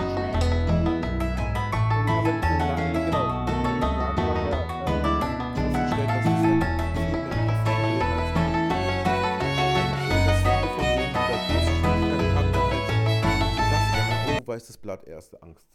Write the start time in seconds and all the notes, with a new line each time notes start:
Already playing: F#3 B3 B4
0.00 F#1 B3 D#4 F#4
0.17 F#4
0.33 E1 E2 A3
0.41 B3
0.52 E4
0.67 E3 G#3 B3 E4
0.85 B3 E4
1.02 B1 F#2 E4
1.20 E4 E5
1.37 G#2 E4 G#5
1.55 B3 B5
1.72 A1 A2 A3 C#6
1.90 A4
2.07 E3 A3 C#4 E4 B5
2.25 C#4 E4 A4 G#5
2.42 E2 C#4 A5
2.60 A3 F#5
2.77 E3 A3 C#4 E4 F5
2.93 C#4 E4 E5
3.12 B1 B2 A3 D#5
3.29 F#4
3.47 D#3 A3 B3 F#4 A4
3.64 A4 C#5
3.81 C#2 F#2 A3 D#5
4.00 F#4
4.17 D#2 D#3 A3 B3 F#4
4.36 D#4
4.51 E2 B3
4.69 F#4
4.86 D2 D3 G#3 B3 E4 B4
5.04 E4 D5
5.21 C#2 B2 D4 E5
5.40 B3
5.55 B1 D3 G#3 B3 D4 E4
5.74 E4 F#5
5.91 A1 A2 A3 E5
6.08 A4 F5
6.24 E3 A3 C#4 E4 F#5
6.43 A4 G#5
6.61 E1 E2 C#4 A5
6.79 A3 E5
6.94 E3 A3 C#4 E4
7.14 C#4 E4
7.31 A1 A2 C#4 E4
7.49 E4
7.65 E3 A3 C#4 E4 A4 C#5 A5
7.84 A3
8.00 E1 E2 A4 B4
8.18 E4
8.28 D4
8.35 E3 A3 C#4 E4 A4 C#5 A5
8.54 A4
8.69 F#1 F#2 A3 F#4 C#5
8.89 C#4
9.05 F#3 A3 C#4 F#4 B4 C#5 F#5
9.23 A4
9.40 C#2 C#3 E4 F#4 C#5
9.58 A3 F#4
9.74 F#3 A3 C#4 F#4 A4 C#5 E5 F#5
9.93 C#4 F#4 F#5
10.10 F#1 F#2 B3 D#4
10.28 D#4 D#5
10.44 F#3 B3 D#4 F#4 C#5 D#5 B5
10.62 B3 B4
10.79 B1 F#3 F#4 D#5
10.98 D#4 C#5
11.14 F#3 B3 D#4 F#4 A4 D#5 B5
11.33 F#4 E5
11.49 E1 E2 E3 E4
11.67 B3 C#5
11.83 E3 G#3 B3 E4 B4 G#5
12.02 B3
12.19 B1 F#2 E4 G#4
12.36 B3
12.53 G#2 B3 E4 B4 G#5
12.71 E4 C#5
12.88 A1 A2 C#4 A4
13.06 E4 E5
13.22 F#1 E3 A3 C#4 E4 A4 C#5 F#5 A5
13.41 A3 C#4 E4 E5
13.58 G#1 G#2 A4 A5
13.76 E4
13.92 A1 A2 A3 C#4 E4 C#5 F#5 A5
14.11 A4 E5
14.27 B1 B2 A3 A4 D#5